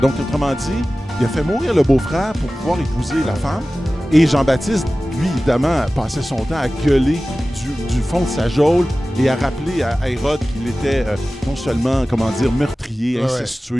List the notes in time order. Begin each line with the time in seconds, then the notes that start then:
Already playing: D4 A4 A#4 D5 F5
0.08 G1 G3 A#3 F4 A5, open hi-hat, maracas
0.21 closed hi-hat, maracas
0.33 muted clean electric guitar stroke, kick, snare, closed hi-hat, maracas
0.46 G3 A#3 F4 A4 A#4 F5 A5, cross-stick, closed hi-hat
0.58 G1, open hi-hat, high conga, maracas
0.72 C2, closed hi-hat, maracas
0.84 G2, kick, closed hi-hat, maracas
0.97 closed hi-hat
1.08 G3 A#3 F4 A4 A#4 F5 A5, cross-stick, open hi-hat, maracas
1.23 closed hi-hat, high conga, maracas
1.34 kick, snare, closed hi-hat, maracas
1.47 A4 A#4 F5
1.59 F1 G3 A#3 F4 A4, open hi-hat, maracas
1.72 F2, closed hi-hat, maracas
1.84 G1, kick, closed hi-hat, maracas
1.98 A4 A#4 F5, closed hi-hat, high conga, maracas
2.09 G1 G3 A#3 F4 A4, open hi-hat, low conga, maracas
2.23 closed hi-hat, maracas
2.34 muted clean electric guitar stroke, kick, snare, closed hi-hat, maracas
2.48 G3 A#3 F4 A4 A#4 C5 A5, cross-stick, closed hi-hat, maracas
2.59 G1, open hi-hat, high conga, maracas
2.73 C2, cross-stick, closed hi-hat, maracas
2.85 kick, closed hi-hat, maracas
2.99 D2, closed hi-hat, maracas
3.10 A4 A#4 F5, cross-stick, open hi-hat, maracas
3.24 G2 G3 A#3 F4 C5, snare, closed hi-hat, high conga, maracas
3.35 kick, snare, closed hi-hat, maracas
3.49 A4 A#4 G5, closed hi-hat, maracas
3.60 F1, open hi-hat, maracas
3.73 F3 A3 E4 G4, closed hi-hat, maracas
3.86 F1 G4 G5, kick, closed hi-hat, shaker
4.00 shaker
4.11 F1 G3 E4 F4 A4, cross-stick, open hi-hat, shaker
4.26 closed hi-hat, shaker
4.36 kick, snare, closed hi-hat, shaker
4.49 G3 E4 F4 A4, closed hi-hat, shaker
4.62 F1, open hi-hat, shaker
4.75 A1, cross-stick, closed hi-hat, shaker
4.87 F2, kick, closed hi-hat, shaker
5.01 closed hi-hat, shaker
5.12 G3 E4 F4 A4, open hi-hat, shaker
5.26 closed hi-hat, shaker
5.37 kick, snare, closed hi-hat, shaker
5.51 shaker
5.62 C2 G3 E4 F4 A4, open hi-hat, shaker
5.76 C2, closed hi-hat, shaker
5.88 F1, kick, closed hi-hat, shaker
6.01 closed hi-hat, shaker
6.12 F1 G3 E4 F4 A4, cross-stick, open hi-hat, shaker
6.26 closed hi-hat, shaker
6.38 kick, snare, closed hi-hat, shaker
6.51 G3 E4 F4 A4, closed hi-hat, shaker
6.63 F1, open hi-hat, shaker
6.76 A1, cross-stick, closed hi-hat, shaker
6.88 kick, closed hi-hat, shaker
7.02 C2, closed hi-hat, shaker
7.14 open hi-hat, shaker
7.27 F1 G3 E4 F4 D5, snare, closed hi-hat, shaker
7.39 kick, snare, closed hi-hat, shaker
7.53 F1, shaker
7.65 open hi-hat, shaker
7.77 G3 A#3 F4 A4, closed hi-hat, shaker
7.89 G1, kick, closed hi-hat, shaker
8.04 shaker
8.14 G1 G3 A#3 F4 A4, cross-stick, open hi-hat, shaker
8.29 closed hi-hat, shaker
8.40 kick, snare, closed hi-hat, shaker
8.53 G3 A#3 F4 A4, closed hi-hat, shaker
8.65 G1, open hi-hat, shaker
8.79 C2, cross-stick, closed hi-hat, shaker
8.90 G2, kick, closed hi-hat, shaker
9.04 closed hi-hat, shaker
9.15 G3 A#3 F4 A4, open hi-hat, shaker
9.29 closed hi-hat, shaker
9.40 kick, snare, closed hi-hat, shaker
9.54 shaker
9.65 F1 G3 A#3 F4 A4, open hi-hat, shaker
9.79 F2, closed hi-hat, shaker
9.91 G1, kick, closed hi-hat, shaker
10.05 closed hi-hat, shaker
10.16 G1 G3 A#3 F4 A4, cross-stick, open hi-hat, shaker
10.30 closed hi-hat, shaker
10.41 kick, snare, closed hi-hat, shaker
10.54 G3 A#3 F4 A4, closed hi-hat, shaker
10.66 G1, open hi-hat, shaker
10.80 C2, cross-stick, closed hi-hat, shaker
10.91 kick, closed hi-hat, shaker
11.05 G2, closed hi-hat, shaker
11.16 G1 G3 A#3 F4 G4, open hi-hat, shaker
11.30 snare, closed hi-hat, shaker
11.42 kick, snare, closed hi-hat, shaker
11.55 G3 A#3 F4 C5, shaker
11.68 D2, open hi-hat, shaker
11.81 closed hi-hat, shaker
11.92 F1 G4 E5, kick, closed hi-hat, shaker
12.06 shaker
12.18 F1 G3 E4 F4 A4, cross-stick, open hi-hat, shaker
12.31 closed hi-hat, shaker
12.43 kick, snare, closed hi-hat, shaker
12.56 G3 E4 F4 A4, closed hi-hat, shaker
12.69 F1, open hi-hat, shaker